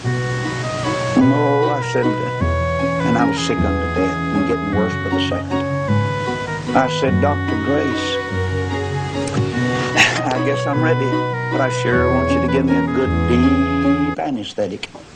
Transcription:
X:1
M:3/4
L:1/8
Q:1/4=152
K:B
V:1 name="Violin section"
z2 b2 b2 | z2 b2 b2 | z2 g2 g2 | z2 g2 g2 |
z2 a2 a2 | z2 b2 b2 | z2 b2 b2 | z2 a2 a2 |
z2 b2 b2 | z2 b2 b2 | z2 g2 g2 | z2 g2 g2 |]
V:2 name="Oboe"
F3 d c2 | B3 A B2 | c3 B A G- | G6 |
F3 d c2 | B3 A B2 | F6- | F4 z2 |
F3 d c2 | B3 A B2 | c3 B A G- | G6 |]
V:3 name="Violin section"
z2 F2 F2 | z2 F2 F2 | z2 C2 C2 | z2 C2 C2 |
z2 F2 F2 | z2 F2 F2 | z2 D3 B | A2 G3 F |
z2 F2 F2 | z2 F2 F2 | z2 C2 C2 | z2 C2 C2 |]
V:4 name="Viola section"
z2 D2 D2 | z2 D2 D2 | z2 C2 C2 | z2 C2 C2 |
z2 C2 C2 | z2 B,2 B,2 | z2 D2 D2 | z2 C2 C2 |
z2 D2 D2 | z2 D2 D2 | z2 C2 C2 | z2 C2 C2 |]
V:5 name="Harp" clef=bass
B,, F, F F, d F, | B,, B, F F, d F, | E,, E, C E,2 E, | E,, G, C E, c E, |
F,, C, F C,2 C, | G,, D, F D, B D, | F,, F, F F, B F, | F,, C, F C, A C, |
B,, F, F F, B F, | B,, D F F, B F, | E,, E, C E, G E, | E,, C E, C G E, |]
V:6 name="Cello section" clef=bass
B,,2 z4 | B,,2 z4 | E,,2 z4 | E,,2 z4 |
F,,2 z4 | G,,2 z4 | F,,2 z4 | F,,2 z4 |
B,,2 z4 | B,,2 z4 | E,,2 z4 | E,,2 z4 |]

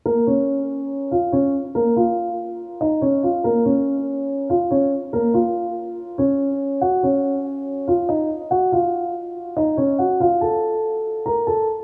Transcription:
X:1
M:4/4
L:1/8
Q:1/4=142
K:Bbm
V:1 name="Grand piano"
[B,B] [Dd]4 [Ff] [Dd] z | [B,B] [Ff]4 [Ee] [Dd] [Ff] | [B,B] [Dd]4 [Ff] [Dd] z | [B,B] [Ff]4 [Dd]3 |
[Gg] [Dd]4 [Ff] [Ee] z | [Gg] [Ff]4 [Ee] [Dd] [Gg] | [Ff] [=A=a]4 [Bb] [Aa] z |]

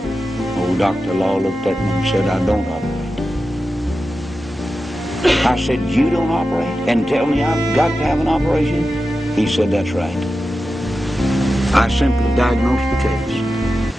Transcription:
X:1
M:4/4
L:1/16
Q:1/4=86
K:Cmix
V:1 name="Cello"
A,2 C2 D2 C2 C6 B,2- | B,2 z8 z2 B,4 | A,2 C2 C3 B, C2 E4 D2- | D12 z4 |
G,4 B,4 C4 A,4 |]
V:2 name="Steel-string acoustic guitar"
[A,CEG]2 [A,CEG]4 [A,CEG]4 [A,CEG]3 [CEG]3 | [G,,D,F,B,DG]2 [G,,D,F,B,DG]4 [F,B,DG]4 [F,B,DG]3 [F,B,DG] [CFA]2- | [CFA]2 [A,CFA]4 [A,CFA]4 [A,CA]3 [CFA]3 | [B,,D,F,B,DA]2 [D,F,B,DA]4 [F,B,DA]4 [F,B,DA]3 [F,B,DA]3 |
[C,G,CEG]2 [G,CEG]4 [G,CEG]4 [G,CEG]2 [G,CEG]2 [G,CEG]2 |]
V:3 name="Upright bass" clef=bass
A,,,8- A,,,2 A,,,4 D,,2 | G,,,3 B,,,3 D,,8 A,,,2- | A,,,8- A,,,2 A,,,4 F,,,2 | B,,,3 A,,,3 F,,8 G,,,2 |
C,,3 C,, C,,6 C,,2 A,,,2 F,,,2 |]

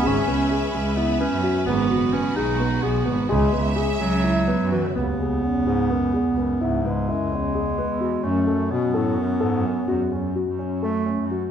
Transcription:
X:1
M:7/8
L:1/16
Q:1/4=128
K:C#m
V:1 name="String section"
[CBe]12- [CBe]2 | [G,F]12- [G,F]2 | [Ce]12- [Ce]2 | z12 z2 |
z12 z2 | z12 z2 | z12 z2 |]
V:2 name="Grand piano"
G2 B,2 G2 G,2 E2 B,2 F2 | B,2 F2 B,2 G2 B,2 G2 B,2 | G2 B,2 G2 G,2 E2 B,2 F2 | B,2 G2 C2 G2 B,2 G2 B,2 |
E2 B,2 E2 C2 G2 B,2 F2 | C2 A2 C2 A2 C2 A2 C2 | F2 C2 F2 C2 A2 C2 F2 |]
V:3 name="Clarinet"
C8 B,2 C4 | B,4 C2 D4 B,4 | G,4 z2 F,6 E,2 | B,12- B,2- |
B,2 G,12 | A,4 B,8- B,2- | B,6 z2 A,4 z2 |]
V:4 name="Bass clarinet" clef=bass
C6 z8 | z12 z2 | z12 z2 | D,,4 E,,2 G,,2 F,,2 E,,2 F,,2 |
G,,4 F,,2 E,,6 z2 | F,,4 B,,2 A,,2 F,,2 G,,2 F,,2 | E,,4 z8 z2 |]
V:5 name="Double bass" clef=bass
G,,,2 C,,4 C,,4- C,, F,,2 z | G,,, z F,,,4 B,,,4 B,,,2 G,,, z | C,,2 C,,4 C,,4- C,, F,,2 z | C,, z C,,3 C,,6 C,,3 |
C,, z C,,3 C,,6 E,,3 | F,, z F,,3 F,,6 F,,3 | F,, z F,,3 F,,6 F,,3 |]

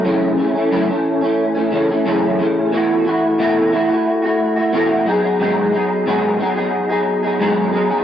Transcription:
X:1
M:4/4
L:1/16
Q:1/4=90
K:Bmix
V:1 name="Clean electric guitar"
[F,,C,E,A,C]2 [C,E,A,C] [E,A,C] [F,,C,E,A,C] [E,A,C]2 [E,A,C]2 [E,A,C] [C,E,A,C] [E,A,C] [F,,C,E,A,C]2 [C,E,A,C]2 | [B,,E,A,EF]2 [E,A,EF]2 [B,,E,A,EF]2 [E,A,EF] [A,EF]2 [A,EF]2 [A,EF] [B,,E,A,EF]2 [F,B,DG] [F,B,DG] | [G,,D,F,B,DG]2 [F,B,DG]2 [G,,D,F,B,DG]2 [F,B,DG] [F,B,DG]2 [F,B,DG]2 [F,B,DG] [G,,D,F,B,DG]2 [F,B,DG] [F,B,DG] |]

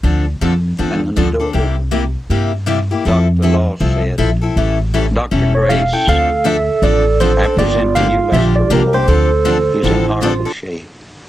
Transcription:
X:1
M:4/4
L:1/16
Q:"Swing" 1/4=159
K:Dm
V:1 name="Tine electric piano"
z16 | z16 | z16 | z8 z2 ^c2 f2 g2 |
f4 e4 d4 c4 | d4 f4 e2 d2 B2 c2- | c12- c2 z2 |]
V:2 name="Clarinet"
z16 | z16 | z16 | z16 |
A16 | F12 G4 | A8 E4 F4 |]
V:3 name="Steel-string acoustic guitar"
[D,F,CDA]2 z2 [D,F,CDA] z3 [D,F,CDA]2 z2 [D,F,CDA] z [CDA]2 | [C,G,B,EG]2 z2 [C,G,B,EG] z3 [C,G,B,EG]2 z2 [C,G,B,EG] z [B,EG]2 | [F,CEA]2 z2 [F,CEA] z3 [F,CEA]2 z2 [F,CEA] z [CEA]2 | [E,G,^CEA]2 z2 [E,G,CEA] z3 [E,G,CEA]2 z2 [E,G,CEA] z [CEA]2 |
[D,F,CDA]2 z2 [D,F,CDA] z3 [D,F,CDA]2 z2 [D,F,CDA] z [CDA]2 | [D,F,B,DG]2 z2 [D,F,B,DG] z3 [D,F,B,DG]2 z2 [D,F,B,DG] z [B,DG]2 | [D,F,CDA]2 z2 [D,F,CDA] z3 [D,F,CDA]2 z2 [D,F,CDA] z [CDA]2 |]
V:4 name="Steel-string acoustic guitar"
[D,F,CDA]2 z2 [D,F,CDA] z3 [D,F,CDA]2 z2 [D,F,CDA] z3 | [C,G,B,EG]2 z2 [C,G,B,EG] z3 [C,G,B,EG]2 z2 [C,G,B,EG] z3 | [F,CEA]2 z2 [F,CEA] z3 [F,CEA]2 z2 [F,CEA] z3 | [E,G,^CEA]2 z2 [E,G,CEA] z3 [E,G,CEA]2 z2 [E,G,CEA] z3 |
[D,F,CDA]2 z2 [D,F,CDA] z3 [D,F,CDA]2 z2 [D,F,CDA] z3 | [D,F,B,DG]2 z2 [D,F,B,DG] z3 [D,F,B,DG]2 z2 [D,F,B,DG] z3 | [D,F,CDA]2 z2 [D,F,CDA] z3 [D,F,CDA]2 z2 [D,F,CDA] z3 |]
V:5 name="Upright bass" clef=bass
D,,4 F,,4 E,,4 D,,4 | C,,8 G,,8 | F,,8 C,,4 B,,,4 | A,,,8 E,,,8 |
D,,8 A,,,8 | G,,,8 B,,,4 C,,4 | D,,8 A,,,8 |]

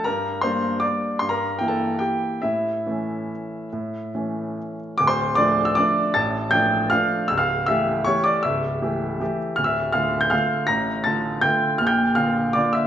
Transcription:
X:1
M:3/4
L:1/16
Q:1/4=156
K:Dm
V:1 name="Grand piano"
[Bb]4 [cc']4 [dd']4 | c' [Bb]3 g [Aa]3 [Gg]4 | [Ee]12- | [Ee]8- [Ee]2 z2 |
d' [cc']3 [dd']3 e' [dd']4 | [aa']4 [gg']4 [ff']4 | e' [ff']3 [ee']4 [^c^c']2 [dd']2 | [ee']8- [ee']2 z2 |
f' [ee']3 [ff']3 g' [ff']4 | [bb']4 [aa']4 [gg']4 | f' [gg']3 [ff']4 [dd']2 [ee']2 |]
V:2 name="Grand piano" clef=bass
G,,4 [G,B,D]8 | G,,4 [E,B,E]8 | A,,4 [E,A,^C]8 | A,,4 [E,A,^C]8 |
[D,,,D,,]4 [F,A,D]4 [F,A,D]4 | [A,,,A,,]4 [F,A,D]4 [F,A,D]4 | [^C,,,^C,,]4 [E,A,G]4 [E,A,G]4 | [^C,,,^C,,]4 [E,A,G]4 [E,A,G]4 |
[D,,,D,,]4 [D,A,F]4 [D,A,F]4 | [A,,,A,,]4 [D,A,F]4 [D,A,F]4 | [B,,,B,,]4 [D,B,F]4 [D,B,F]4 |]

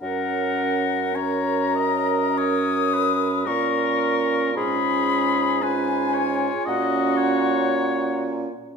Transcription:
X:1
M:4/4
L:1/16
Q:1/4=56
K:F#
V:1 name="Flute"
f4 a4 d'4 c'4 | b4 g4 f6 z2 |]
V:2 name="Oboe"
A4 c2 d2 c2 B2 A4 | G4 B2 c2 d2 c4- c z |]
V:3 name="Clarinet"
A4 A8 A4 | E4 E4 F6- F z |]
V:4 name="French horn"
C4 C8 C4 | C4 C4 C6- C z |]
V:5 name="Bassoon" clef=bass
F,,12 A,,4 | G,,8 A,,6- A,, z |]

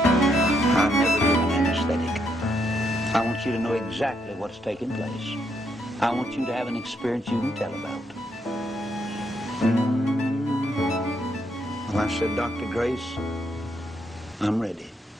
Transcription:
X:1
M:4/4
L:1/16
Q:1/4=101
K:A
V:1 name="Violin"
b c' e' d' b d' c' e' d' b c' a b2 g b | a12 z4 | a b d' c' a c' b2 c' d' e' c' d' b c'2 | b d' e' d' c'2 b a g6- g b |
a b2 c' a2 b d' c' e' d' b a c' b2 | d'4 c'8 z4 |]
V:2 name="Cello"
B, C E D B, D C E D B, C A, B,2 G, B, | A,12 z4 | A, B, D C A, C B,2 C D E C D B, C2 | B, D E D C2 B, A, G,6- G, B, |
A, B,2 C A,2 B, D C E D B, A, C B,2 | D4 C8 z4 |]
V:3 name="Grand piano"
[D,,F,Fd]8 [E,,G,Ed]8 | A,,8 [A,Ec]8 | A,,8 [A,Ec]8 | G,,8 [B,Ed]8 |
[A,,A,Ec]8 [F,,A,DA]8 | [E,,A,EA]8 [E,,B,EG]8 |]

